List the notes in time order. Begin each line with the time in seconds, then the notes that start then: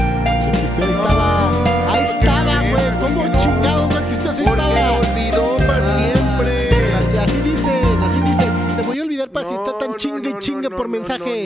Already playing: A#1 A#2 D3 F3 A#3 F4 A#4 D5 G5
0.00 D4 A#4
0.25 F5, snare
0.39 snare
0.53 F3 A#3 D4 F4 A#4 D5, snare, hi-hat pedal
0.81 F3 A#3 D4 A#4 D5, snare
1.09 F1 F3 A#3 D4 F4 A#4 D5, kick, snare
1.37 F3 A#3 D4 A#4, snare
1.52 snare
1.65 F3 A#3 D4 F4 A#4 D5 F5, snare, hi-hat pedal
1.93 F5, snare
2.21 A#1 A#2 D3 F3 A#3 D4 F4 A#4 D5, kick, snare
2.50 snare
2.64 snare
2.74 E5
2.78 F3 A#3 D4 F4 A#4 F5, snare, hi-hat pedal
3.05 F3 A#3 D4 A#4, snare
3.34 F1 F3 A#3 D4 F4 A#4 F5 G5, kick, snare
3.48 F5
3.62 F3 A#3 D4 A#4, snare
3.77 C5, snare
3.89 F3 A#3 D4 F4 A#4 D5, snare, hi-hat pedal
4.18 snare
4.46 C2 C3 G3 C4 D#4 G4 C5 D#5 G5, kick, snare
4.75 F5, snare
4.89 snare
5.02 G3 C4 D#4 G4 C5 D#5, snare, hi-hat pedal
5.30 C4 D#4 G4 D#5, snare
5.58 D2 G3 C4 D#4 G4 C5 D#5, kick, snare
5.86 C4 D#4 G4, snare
6.01 snare
6.14 C2 G3 C4 D#4 G4 C5 D#5, snare, hi-hat pedal
6.43 snare
6.57 snare
6.70 A#1 A#2 D3 F3 A#3 D4 F4 A#4 C5 D5, kick, snare
7.00 snare
7.14 snare
7.27 F3 A#3 D4 F4 A#4 D5, snare, hi-hat pedal
7.55 F3 A#3 D4 A#4, snare
7.64 A#5
7.82 F2 F3 A#3 D4 F4 A#4 D5 C6, kick, snare
8.02 A#5
8.10 F3 A#3 D4 A#4, snare
8.21 G5
8.25 snare
8.38 F3 A#3 D4 F4 A#4 F5, snare, hi-hat pedal
8.68 snare
8.81 snare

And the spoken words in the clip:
Si existió, ahí No, estaba. Ahí estaba, güey. ¿Cómo no. chingados no existió? Sí Porque estaba. lo olvidó para Ah, siempre. la así dicen, así dicen. Te voy a olvidar para si está tan chingue y chingue por mensajes.